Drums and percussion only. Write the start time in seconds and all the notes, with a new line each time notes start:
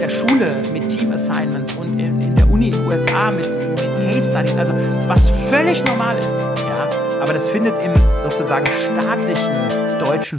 0.28 finger snap, cabasa
0.63 cabasa
0.98 cabasa
1.33 cabasa
1.68 cabasa
2.37 kick, cabasa
2.73 cabasa
3.07 finger snap, cabasa
3.42 cabasa
3.77 cabasa
4.12 cabasa
4.47 cabasa
5.16 kick, cabasa
5.52 cabasa
5.86 finger snap, cabasa
6.21 cabasa
6.57 cabasa
6.91 cabasa
7.26 cabasa
7.96 kick, cabasa
8.31 cabasa
8.66 finger snap, cabasa
9.00 cabasa
9.35 cabasa
9.70 cabasa
10.05 cabasa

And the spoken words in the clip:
der Schule mit Team-Assignments und in, in der Uni in den USA mit, mit Case-Studies, also was völlig normal ist, ja. Aber das findet im sozusagen staatlichen deutschen